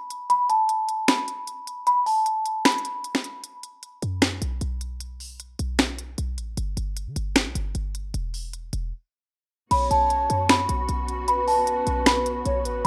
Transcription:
Already playing: B5
0.10 closed hi-hat
0.30 B5, closed hi-hat
0.50 A5, closed hi-hat
0.69 closed hi-hat
0.89 closed hi-hat
1.08 B5, finger snap, snare, closed hi-hat
1.28 closed hi-hat
1.47 closed hi-hat
1.67 closed hi-hat
1.87 B5, closed hi-hat
2.06 A5, open hi-hat
2.26 closed hi-hat
2.46 closed hi-hat
2.65 B5, finger snap, snare, closed hi-hat
2.72 closed hi-hat
2.78 closed hi-hat
2.85 closed hi-hat
3.04 closed hi-hat
3.15 finger snap, snare
3.24 closed hi-hat
3.44 closed hi-hat
3.63 closed hi-hat
3.83 closed hi-hat
4.02 F#2, closed hi-hat
4.22 finger snap, snare, closed hi-hat
4.42 B1, closed hi-hat
4.61 B1, closed hi-hat
4.81 closed hi-hat
5.00 closed hi-hat
5.20 open hi-hat
5.40 closed hi-hat
5.59 B1, closed hi-hat
5.79 finger snap, snare, closed hi-hat
5.99 closed hi-hat
6.18 B1, closed hi-hat
6.38 A1, closed hi-hat
6.57 G1, closed hi-hat
6.77 G1, closed hi-hat
6.97 closed hi-hat
7.07 D3
7.16 G1, closed hi-hat
7.36 finger snap, snare, closed hi-hat
7.46 B1
7.55 G1, closed hi-hat
7.75 G1, closed hi-hat
7.95 closed hi-hat
8.14 E1, closed hi-hat
8.34 open hi-hat
8.53 closed hi-hat
8.73 E1, closed hi-hat
9.71 B1 B3 C#4 F#4 C#5 B5, closed hi-hat, crash
9.91 B1 A5, closed hi-hat
10.10 closed hi-hat
10.30 F#2, closed hi-hat
10.49 B5, finger snap, snare, closed hi-hat
10.69 B1, closed hi-hat
10.89 B1, closed hi-hat
11.08 closed hi-hat
11.28 B4 B5, closed hi-hat
11.48 A5, open hi-hat
11.67 closed hi-hat
11.87 B1, closed hi-hat
12.06 B5, finger snap, snare, closed hi-hat
12.26 closed hi-hat
12.45 B1 C#5, closed hi-hat
12.65 A1 B4, closed hi-hat

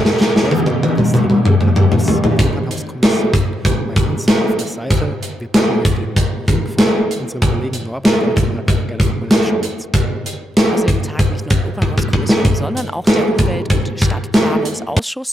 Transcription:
0.05 snare
0.21 snare
0.36 snare
0.51 high tom
0.66 high tom
0.83 high tom
0.98 mid tom
1.14 mid tom
1.30 mid tom
1.45 mid tom
1.61 mid tom
1.76 mid tom
1.92 floor tom
2.08 floor tom
2.24 floor tom
2.39 kick, closed hi-hat
2.71 closed hi-hat
3.03 snare, closed hi-hat
3.34 kick, closed hi-hat
3.65 kick, closed hi-hat
3.96 kick, closed hi-hat
4.28 snare, closed hi-hat
4.59 closed hi-hat
4.90 kick, closed hi-hat
5.23 closed hi-hat
5.54 snare, closed hi-hat
5.85 kick, closed hi-hat
6.16 kick, closed hi-hat
6.48 kick, closed hi-hat
6.78 snare, closed hi-hat
7.11 closed hi-hat
7.42 kick, closed hi-hat
7.73 closed hi-hat
8.05 snare, closed hi-hat
8.37 kick, closed hi-hat
8.68 kick, closed hi-hat
9.00 kick, closed hi-hat
9.31 snare, closed hi-hat
9.63 closed hi-hat
9.94 kick, closed hi-hat
10.26 closed hi-hat
10.57 snare, closed hi-hat
10.88 kick, closed hi-hat
11.19 kick, closed hi-hat
11.50 kick, closed hi-hat
11.82 kick
11.98 kick
12.13 kick
12.29 snare
12.45 kick, closed hi-hat
12.77 closed hi-hat
13.07 snare, closed hi-hat
13.38 kick, closed hi-hat
13.70 kick, closed hi-hat
14.01 kick, closed hi-hat
14.34 snare, closed hi-hat
14.65 closed hi-hat

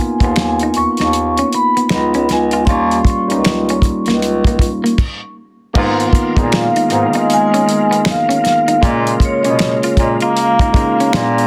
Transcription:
Already playing: A#3 B3 D#4 F4 G#5
0.01 muted clean electric guitar stroke
0.20 D#2 A#3 B3 D#4 F4, kick, closed hi-hat
0.24 B3
0.36 G#5, finger snap, snare, closed hi-hat
0.59 D#4, closed hi-hat
0.74 D#2 C#6, muted clean electric guitar stroke, closed hi-hat
0.97 D#2, snare, closed hi-hat
1.01 D#4
1.13 closed hi-hat
1.37 C#4, closed hi-hat
1.53 B5, muted clean electric guitar stroke, closed hi-hat
1.77 B3, closed hi-hat
1.89 C#2 G#3 B3 D#4 F4, finger snap, snare, closed hi-hat
2.14 C#2 C#4, closed hi-hat
2.29 C#2 G#5, muted clean electric guitar stroke, snare, closed hi-hat
2.51 F4, closed hi-hat
2.65 D#2 G3 A#3 C#4 F4 C6, kick, closed hi-hat
2.70 D#4 C#6
2.91 closed hi-hat
3.05 kick, closed hi-hat
3.10 muted clean electric guitar stroke
3.28 C#2 G3 A#3 C#4 D#4, closed hi-hat
3.45 finger snap, snare, closed hi-hat
3.69 C#4, closed hi-hat
3.82 C#2, muted clean electric guitar stroke, kick, closed hi-hat
4.06 C#2 A#3, snare, closed hi-hat
4.22 closed hi-hat
4.44 A#3, kick, closed hi-hat
4.59 muted clean electric guitar stroke, kick, closed hi-hat
4.84 A#3, closed hi-hat
4.98 kick, crash
5.74 G#2 D#3 G#3 A#3 B3 D#4 F4 A#4, kick, crash
6.00 closed hi-hat
6.13 muted clean electric guitar stroke, kick, closed hi-hat
6.35 A#2 G#3 A#3 B3 D#4 G#4, kick, closed hi-hat
6.52 F5, finger snap, snare, closed hi-hat
6.76 D#4, closed hi-hat
6.89 G#2 A#3 B3 D#4 G#4, muted clean electric guitar stroke, closed hi-hat
7.13 G#3 D#4, closed hi-hat
7.30 G#5, closed hi-hat
7.54 C#4, closed hi-hat
7.68 muted clean electric guitar stroke, closed hi-hat
7.91 B3, closed hi-hat
8.05 finger snap, snare, closed hi-hat
8.10 F5
8.29 C#4, closed hi-hat
8.44 muted clean electric guitar stroke, snare, closed hi-hat
8.49 F5
8.68 D#4, closed hi-hat
8.82 A#2 C#3 G#3 A#3 C#4 F4, kick, closed hi-hat
8.86 D#5
9.07 closed hi-hat
9.20 muted clean electric guitar stroke, kick, closed hi-hat
9.25 C#5
9.43 B2 G#3 A#3 C#4 G#4, closed hi-hat
9.59 finger snap, snare, closed hi-hat
9.83 F4, closed hi-hat
9.97 A#2, muted clean electric guitar stroke, kick, closed hi-hat
10.02 D#5
10.20 A#3 F4, closed hi-hat
10.37 F5, closed hi-hat
10.59 D#4, kick, closed hi-hat
10.73 G#3 A#3 C#4 D#4, muted clean electric guitar stroke, kick, closed hi-hat
11.00 C#4, closed hi-hat
11.12 A#2 G#3 B3 D4 D#4 A#4, finger snap, muted clean electric guitar stroke, snare, closed hi-hat
11.22 F4
11.38 closed hi-hat

